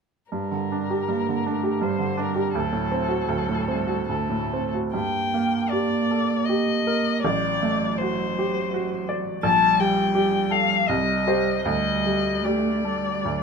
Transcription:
0.30 G2 G3 A#4
0.51 D3
0.72 D4
0.90 G4
1.08 G2 A#3
1.29 D3
1.46 A3 D4
1.63 G4
1.81 G2 G3 C5
1.99 D3
2.17 D4 A#4
2.35 G4
2.55 D2 F#3 A4
2.73 A2
2.92 C4
3.09 F#4
3.27 D2 F#3
3.49 A2
3.67 G3 C4
3.87 F#4
4.08 D2 A3 A4
4.30 A2
4.53 C4
4.74 F#4
4.94 G2 A#3 G5
5.34 A#3
5.70 G4 D5
6.11 A4
6.45 G4 D#5
6.87 A#4
7.23 A1 F#3 D5
7.62 A3
7.98 F#4 C5
8.39 G4
8.74 F#4
9.09 D5
9.43 A#1 G3 A5
9.80 G3 G5
10.15 G4
10.51 A4 F5
10.89 C2 G3 D#5
11.27 G4 C5
11.65 D2 G3 D#5
12.06 G3
12.42 A3 G4 D5
12.83 G3 A4
13.23 D2 F#3

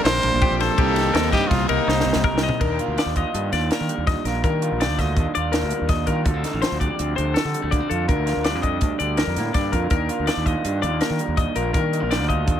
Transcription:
Already playing: A#2 F3 G3 A#3 C4 D4 F4
0.04 A#1 G4 A#4 C5, snare, ride
0.23 A#1 D4, ride
0.34 A#1
0.42 A#2 G4, kick, ride
0.51 A#1
0.60 F3 A4 C5, snare, ride
0.77 C2 C3 D#3 G3 A#3 C4 D#4 G4, kick, ride
0.81 C4 D#4
0.96 D#3, snare, ride
1.14 D#2 C4 A#4, snare, ride
1.32 G2 D#4 G4 D#5, kick, ride
1.47 C2 F4, kick, ride
1.52 C4, snare
1.68 C2 A#3 D#4 A#4, ride
1.87 C2 D#4 C5, snare
2.01 snare
2.05 C2 C4
2.13 C2, snare
2.24 C3 D#4 A#4, kick
2.33 C2
2.38 D#3, snare
2.43 D#5
2.49 floor tom
2.59 D#2 D4 A#4, kick, crash
2.79 F4, closed hi-hat
2.88 D2
2.98 D#3 D4 D5, snare, closed hi-hat
3.06 D#2
3.16 F4 D#5, kick, closed hi-hat
3.34 G2 D4, closed hi-hat
3.52 D#2 A#2 F4 D5, snare, closed hi-hat
3.70 D4 A#4, snare, closed hi-hat
3.81 D#3
3.89 G3, closed hi-hat
3.98 D#2
4.07 D#2 D4 D#5, kick, snare, closed hi-hat
4.25 A#1 F4 A#4, snare, closed hi-hat
4.44 D#2 D#3 D4 A#4, kick, closed hi-hat
4.62 F4, closed hi-hat
4.72 A#1
4.80 D#3 D4 D5, snare, closed hi-hat
4.89 D2
4.99 F4 D#5, kick, snare, closed hi-hat
5.16 D#2 D4, kick, closed hi-hat
5.35 D#2 A#2 F4 D5, closed hi-hat
5.52 D4 A#4, snare, closed hi-hat
5.63 D2
5.70 G3, closed hi-hat
5.81 D#2
5.89 D#2 D4 D#5, kick, snare, closed hi-hat
6.07 D#3 F4 A#4, kick, closed hi-hat
6.24 D2 D3 A#3 A4, kick, closed hi-hat
6.34 C4
6.44 D#4, snare, closed hi-hat
6.53 A1 F4
6.62 F3 C4 C5, snare, closed hi-hat
6.72 D2
6.80 G4 D5, kick, closed hi-hat
6.99 D2 C4, closed hi-hat
7.16 D2 D3 G4 C5, closed hi-hat
7.34 C4 A4, snare, closed hi-hat
7.45 D3
7.54 G3, closed hi-hat
7.62 D2 A3
7.70 D3 A#3 D5, kick, closed hi-hat
7.80 C4
7.90 F2 F4 A4, closed hi-hat
8.07 D2 D3 D4 A#4, kick, closed hi-hat
8.25 F4, snare, closed hi-hat
8.37 D2
8.44 G3 D4 D5, snare, closed hi-hat
8.55 F2
8.62 G4 D#5, kick, closed hi-hat
8.81 D2 D4, kick, closed hi-hat
8.99 D2 D3 G4 D5, closed hi-hat
9.17 D4 A#4, snare, closed hi-hat
9.27 F2
9.36 A2 A#3, snare, closed hi-hat
9.53 G2 D3 D4 D5, kick, snare, closed hi-hat
9.72 F2 F4 A#4, kick, closed hi-hat
9.90 D#2 D4 A#4, kick, closed hi-hat
10.09 F4, closed hi-hat
10.19 D2
10.27 D#3 D4 D5, snare, closed hi-hat
10.37 D#2
10.45 F4 D#5, kick, closed hi-hat
10.65 G2 D4, closed hi-hat
10.82 D#2 A#2 F4 D5, closed hi-hat
11.01 D4 A#4, snare, closed hi-hat
11.10 D#3
11.19 G3, closed hi-hat
11.28 D#2
11.37 D#2 D4 D#5, kick, closed hi-hat
11.56 A#1 F4 A#4, closed hi-hat
11.73 D#2 D#3 D4 A#4, kick, closed hi-hat
11.93 D#4, closed hi-hat
12.00 A#1 F4
12.10 D#3 D4 D5, snare, closed hi-hat
12.21 D2
12.27 F4 D#5, kick, closed hi-hat
12.46 D#2 D4, kick, closed hi-hat

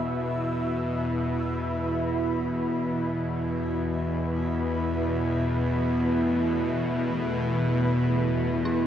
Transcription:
Already playing: E2 B2 E4 B4 E5
3.64 E3
4.84 A3
8.65 E4

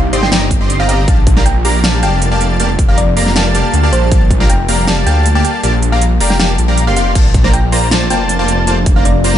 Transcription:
Already playing: C2 C3 G3 A#3 D4 D#4
0.13 G1 C4 G4 D5 D#5 C6, closed hi-hat
0.23 G5, snare
0.32 G1 C4 G4 D5 D#5 G5 A#5, snare, closed hi-hat
0.51 kick, closed hi-hat
0.61 C4 G4 D5 D#5 C6
0.70 closed hi-hat
0.80 C4 G4 D5 D#5 F5 A#5
0.89 C4 G4 D5 D#5 F5 A#5, closed hi-hat
1.08 A#1 A#3 F4 G4 D5 F5 A5, kick, closed hi-hat
1.27 kick, closed hi-hat
1.37 A#3 G4 D5 F5 A#5, snare
1.46 G5, closed hi-hat
1.65 A#3 G4 D5 F5 A#5, open hi-hat
1.84 A#3 G4 D5 F5 A5, snare, closed hi-hat
2.03 F1 A#3 G4 D5 F5 G5 A5, closed hi-hat
2.22 closed hi-hat
2.31 A#3 G4 D5 F5 A5
2.41 closed hi-hat
2.60 A#3 G4 D5 F5 A5, closed hi-hat
2.79 kick, closed hi-hat
2.89 A#3 G4 D5 F5 A#5
2.98 D5, closed hi-hat
3.17 A#3 G4 D5 F5 A#5, open hi-hat
3.27 snare
3.36 A#3 G4 D5 F5 A5, snare, closed hi-hat
3.55 A#3 G4 D5 F5 A5, closed hi-hat
3.73 D2, closed hi-hat
3.83 A#3 G4 D5 F5 A5
3.93 A#1 C5, closed hi-hat
4.12 A#3 G4 D5 F5 A5, kick, closed hi-hat
4.31 kick, closed hi-hat
4.40 A#3 G4 D5 F5 A#5, snare
4.50 F1 G5, closed hi-hat
4.68 F1 A#3 G4 D5 F5 A#5, open hi-hat
4.87 A#3 G4 D5 F5 A5, snare, closed hi-hat
5.06 D2 A#3 G4 D5 F5 G5 A5, closed hi-hat
5.26 closed hi-hat
5.35 A#3 G4 D5 F5 G5 A5
5.44 G5, closed hi-hat
5.64 A#1 A#3 G4 D5 F5 A5, closed hi-hat
5.83 closed hi-hat
5.92 A#3 G4 D5 F5 A#5
6.02 closed hi-hat
6.20 F1 A#3 G4 D5 F5 A#5, open hi-hat
6.30 G5, snare
6.39 A#3 G4 D5 F5 G5 A5, snare, closed hi-hat
6.58 A#1, closed hi-hat
6.68 A#3 G4 D5 F5 A#5
6.78 closed hi-hat
6.87 F1 A#3 G4 D5 F5 C6
6.96 A#3 G4 D5 F5 C6, closed hi-hat
7.15 A#1 A3 A#3 D4 F4 C5 D5 A5, kick, closed hi-hat, crash
7.34 kick, closed hi-hat
7.44 A#3 F4 C5 D5 A#5, snare
7.53 G5, closed hi-hat
7.72 A#3 F4 C5 D5 A#5, open hi-hat
7.91 A#3 F4 C5 D5 A5, snare, closed hi-hat
8.10 F1 A#3 F4 C5 D5 G5 A5, closed hi-hat
8.29 closed hi-hat
8.39 A#3 F4 C5 D5 A5
8.48 closed hi-hat
8.67 A#3 F4 C5 D5 A5, closed hi-hat
8.86 kick, closed hi-hat
8.96 A#3 F4 C5 D5 F5 A#5
9.05 D5, closed hi-hat
9.24 A#3 F4 C5 D5 A#5, open hi-hat
9.34 snare

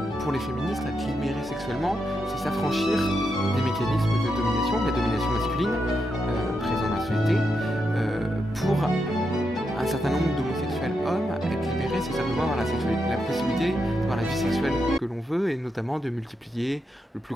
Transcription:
Already playing: A1 A2 E3 G3 A3 E4 G5 E6
0.11 D2 F#3 A3 D4 F#4 A5 D6
0.34 B3 B5
0.57 F#3 A3 D4 F#4 A5
0.68 G3 G5
0.80 F#3 F#5
1.03 E3 E5 A5
1.25 D3 D5
1.48 G1 G2 D3 G3 B3 G4 D5 B5
1.59 F#3 F#5
1.71 E3 E5
1.93 D3 G3 B3 G4 D5 D6
2.16 F#3 F#5
2.39 G3 B3 G4 G5
2.63 E4 E6
2.86 G1 G2 E3 G3 B3 B4
2.98 B3 G4
3.09 G3 D4 B4 D6
3.21 B3 G4
3.32 G1 G2 G3 C#4 B4 C#6 E6
3.44 B3 G4
3.54 G3 B3 B4 B5
3.66 B3 G4
3.78 A1 A2 A3 C#4 E4 A4 A5 C#6
3.91 C#4 C#5
4.01 C#4 E4 A4 C#6
4.13 C#4 C#5
4.25 B1 B2 F#3 B3 D4 F#4 B5 D6
4.37 D4 B4
4.48 B3 F#4
4.60 D4 B4
4.71 B1 B2 B3 F#4 E6
4.83 D4 B4
4.94 A3 B3 F#4 A5
5.06 D4 B4
5.17 B1 B2 B3 F#4 B5 D6
5.28 D4 B4
5.40 E3 B3 F#4 E5
5.52 D4 B4
5.63 B1 B2 A3 D#4 F#4 A4 B4 F#6
5.75 D#4 B4
5.86 D#3 F#4 A4 D#5
5.98 D#4 B4
6.10 B1 B2 F#3 A3 D#4 F#4 A4 F#5 D#6
6.22 D#4 B4
6.35 G3 F#4 A4 G5
6.47 D#4 B4
6.59 E1 E2 G3 A3 B3 E4 G4 A5 E6
6.71 E4 B4
6.83 B3 G4
6.96 G3 E4 B4 G5
7.08 A1 A2 E3 F#3 A3 D4 F#4 E5 F#6
7.21 D4 A4
7.33 A3 F#4
7.47 D4 A4
7.59 A1 A2 D3 F#3 A3 D4 F#4 D5
7.72 D4 A4
7.85 A3 F#4
7.98 D4 A4
8.11 A1 A2 E3 A3 C#4 E4
8.23 C#4 A4
8.36 A3 E4
8.48 C#4 A4
8.60 D2 D3 F#3 A3 B3 D4 F#4 D5 F#5
8.84 F#3 A3 F#4 F#5
9.08 F#2 A3 D4 F#4 A4 D5 A5
9.31 A3 B3 F#4 B4 B5
9.55 C#2 E3 A3 E4 G4 A4 E5 A5
9.67 G3 G4 G5
9.79 A3 G4 A4 A5
10.02 D2 D3 F#3 A3 F#4 A4 D5 F#5
10.26 A3 F#4
10.37 G3 G4 G5
10.48 E2 F#3 A3 D4 F#4 A4 F#5 A5
10.72 E3 A3 E4 F#4 E5
10.83 F#3 F#4 F#5
10.94 F#2 D3 A3 D4 F#4 D5
11.18 F#3 A3 F#4
11.41 E2 E3 G3 B3 E4 G4 C#5 E5
11.64 G3 B3 G4 G5
11.87 E1 G3 B3 E4 G4 B4 B5
12.12 B3 C#4 G4 C#5 C#6
12.35 D#2 F#3 A3 B3 D#4 F#4 B4 F#5 B5
12.46 A3 A4 A5
12.59 A3 B3 F#4 B4 B5
12.81 E2 E3 G3 B3 E4 G4 E5 G5
13.04 B3 E4
13.17 A3 A4 A5
13.28 C#2 E3 B3 E4 G4 B4 B5
13.51 F#3 B3 E4 F#4 F#5
13.63 G3 G4 G5
13.74 A1 G3 B3 E4 C#5
13.98 F#3 B3 E4
14.20 G1 E3 B3 E4 G4 B4 E5
14.42 G3 B3 E4 G4 G5
14.64 B1 D3 B3 E4 B4 D5 B5
14.87 B3 C#4 E4 C#5 C#6

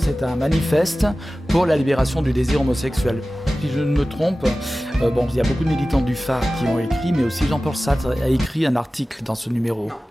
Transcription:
0.02 D2 G2, kick, snare
0.27 snare
0.40 snare
0.50 E2 E3 G3 C4 E4, kick, snare, hi-hat pedal
0.76 snare
0.89 snare
1.00 F2, kick, snare
1.25 snare
1.49 F3 A3 C4 F4, kick, snare, hi-hat pedal
1.74 C4 F4, snare
1.99 C2 C3, kick, snare
2.24 snare
2.36 snare
2.47 F3 A3 C4 F4, kick, snare, hi-hat pedal
2.73 snare
2.97 G2, kick, snare
3.22 snare
3.45 D3 G3 B3 G4, kick, snare, hi-hat pedal
3.72 snare
3.95 D2 A2, kick, snare
4.21 snare
4.44 B2 D5, kick, snare, hi-hat pedal
4.70 snare
4.92 C2 C3 E5, kick, snare
5.19 snare
5.43 E3 G3 C4 E4, kick, snare, hi-hat pedal
5.67 G5, snare
5.93 G1 G2, kick, snare
6.18 snare
6.41 E3 G3 C4 E4 G5, kick, snare, hi-hat pedal
6.66 C4 E4 E5, snare
6.90 F2 F5, kick, snare
7.14 C5, snare
7.41 F3 A3 C4 F4, kick, snare, hi-hat pedal
7.65 snare
7.90 C2 C3, kick, snare
8.15 snare
8.39 F3 A3 C4 F4, kick, snare, hi-hat pedal

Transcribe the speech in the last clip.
C'est un manifeste pour la libération du désir homosexuel. Si je ne me trompe, euh, bon, il y a beaucoup de militants du phare qui ont écrit, mais aussi Jean-Paul Sartre a écrit un article dans ce numéro.